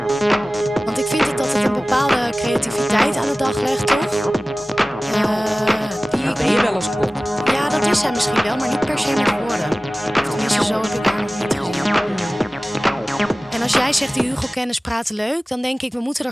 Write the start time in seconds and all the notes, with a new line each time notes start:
Already playing: G#4 D#5 G#5
0.09 G#1 C#3, open hi-hat
0.21 G#1 G#3, closed hi-hat, mid tom
0.31 kick, clap, closed hi-hat
0.43 G#1 D#3, mid tom
0.54 G#1 G#2, open hi-hat
0.66 G#1, closed hi-hat, mid tom
0.76 G#2, kick, closed hi-hat
0.88 G#1 G#2, mid tom
0.99 G#1, open hi-hat
1.10 G#1, closed hi-hat, mid tom
1.21 C#3, kick, clap, closed hi-hat
1.33 G#1 G#2, mid tom
1.43 G#1 C#3, open hi-hat
1.55 G#1 G#3, closed hi-hat, mid tom
1.66 kick, closed hi-hat
1.78 G#1 D#3, mid tom
1.88 G#1 G#2, open hi-hat
2.00 G#1, closed hi-hat, mid tom
2.11 G#2, kick, clap, closed hi-hat
2.22 G#1 G#2, mid tom
2.33 G#1, open hi-hat
2.45 G#1, closed hi-hat, mid tom
2.55 C#3, kick, closed hi-hat
2.67 G#1 G#2, mid tom
2.78 G#1 C#3, open hi-hat
2.90 G#1 G#3, closed hi-hat, mid tom
3.00 kick, clap, closed hi-hat
3.12 G#1 D#3, open hi-hat, mid tom
3.22 G#1 G#2, open hi-hat
3.34 G#1, closed hi-hat, mid tom
3.45 G#2, closed hi-hat
3.57 G#1 G#2, mid tom
3.67 G#1, open hi-hat
3.79 G#1 G#2, closed hi-hat, mid tom
3.90 G#2, clap, closed hi-hat
3.94 F#5
4.02 G#1 G#3, clap, mid tom
4.12 G#1 G#2, open hi-hat
4.24 G#1 B3, closed hi-hat, mid tom
4.34 G#2 G#3, kick, closed hi-hat
4.46 G#1 C#3, mid tom
4.57 G#1, open hi-hat
4.69 G#1, closed hi-hat, mid tom
4.79 C#3, kick, clap, closed hi-hat
4.91 G#1 G#2, mid tom
5.02 G#1 C#3, open hi-hat
5.13 G#1 G#3, closed hi-hat, mid tom
5.24 kick, closed hi-hat
5.36 G#1 D#3, mid tom
5.46 G#1 G#2, open hi-hat
5.58 G#1, closed hi-hat, mid tom
5.69 G#2, kick, clap, closed hi-hat
5.81 G#1 C#3, mid tom
5.91 G#1, open hi-hat
6.03 G#1, closed hi-hat, mid tom
6.14 C#3, kick, closed hi-hat
6.25 G#1 G#2, mid tom
6.36 G#1 C#3, open hi-hat
6.48 G#1 G#3, closed hi-hat, mid tom
6.58 kick, clap, closed hi-hat
6.70 G#1 D#3, mid tom
6.81 G#1 G#2, open hi-hat
6.93 G#1, closed hi-hat, mid tom
7.03 G#2, kick, closed hi-hat
7.15 G#1 C#3, mid tom
7.26 G#1, open hi-hat
7.37 G#1, closed hi-hat, mid tom
7.48 C#3, kick, clap, closed hi-hat
7.60 G#1 G#2, mid tom
7.70 G#1 C#3, open hi-hat
7.82 G#1 G#3, closed hi-hat, mid tom
7.93 kick, closed hi-hat
8.04 G#1 D#3, mid tom
8.15 G#1 G#2, open hi-hat
8.27 G#1, closed hi-hat, mid tom
8.37 G#2, kick, clap, closed hi-hat
8.49 G#1 C#3, mid tom
8.60 G#1, open hi-hat
8.72 G#1, closed hi-hat, mid tom
8.82 C#3, kick, closed hi-hat
8.94 G#1 G#2, mid tom
9.05 G#1 C#3, open hi-hat
9.16 G#1 G#3, closed hi-hat, mid tom
9.27 kick, clap, closed hi-hat
9.39 G#1 D#3, mid tom
9.49 G#1 G#2, open hi-hat
9.61 G#1, closed hi-hat, mid tom
9.72 G#2, kick, closed hi-hat
9.84 G#1 C#3, mid tom
9.94 G#1, open hi-hat
10.06 G#1, closed hi-hat, mid tom
10.16 C#3, kick, clap, closed hi-hat
10.28 G#1 G#2, open hi-hat, mid tom
10.39 G#1 C#3, open hi-hat
10.51 G#1 G#3, closed hi-hat, mid tom
10.61 kick, closed hi-hat
10.73 G#1 D#3, mid tom
10.84 G#1 G#3, open hi-hat
10.96 G#1, closed hi-hat, mid tom
11.06 G#2, kick, clap, closed hi-hat
11.18 G#1 G#2, clap, mid tom
11.29 G#1, open hi-hat
11.40 G#1 A2, closed hi-hat, mid tom
11.51 C#3, kick, closed hi-hat
11.63 G#1 G#2, mid tom
11.73 G#1 C#3, open hi-hat, ride
11.85 G#1 G#3, closed hi-hat, mid tom
11.96 kick, clap, closed hi-hat
12.08 G#1 D#3, mid tom
12.18 G#1 G#2, open hi-hat, ride
12.30 G#1, closed hi-hat, mid tom
12.40 G#2, kick, closed hi-hat
12.52 G#1 C#3, mid tom
12.63 G#1, open hi-hat, ride
12.75 G#1, closed hi-hat, mid tom
12.85 C#3, kick, clap, closed hi-hat
12.97 G#1 G#2, mid tom
13.08 G#1 C#3, open hi-hat, ride
13.19 G#1 G#3, closed hi-hat, mid tom
13.30 kick, closed hi-hat
13.42 G#1, mid tom
13.52 G#1, open hi-hat, ride
13.64 G#1, closed hi-hat, mid tom
13.75 kick, clap, closed hi-hat
13.87 G#1, mid tom
13.97 G#1, open hi-hat, ride
14.09 G#1, closed hi-hat, mid tom
14.20 kick, closed hi-hat
14.31 G#1, mid tom
14.42 G#1, open hi-hat, ride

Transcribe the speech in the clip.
Want ik vind het dat het een bepaalde creativiteit aan de dag legt, toch? Eh, die ben je niet- wel als kok. Ja, dat is zij misschien wel, maar niet per se met woorden. Nee. tenminste, zo heb ik haar nog niet gezien. Mm. En als jij zegt die Hugo kennis praten leuk, dan denk ik we moeten er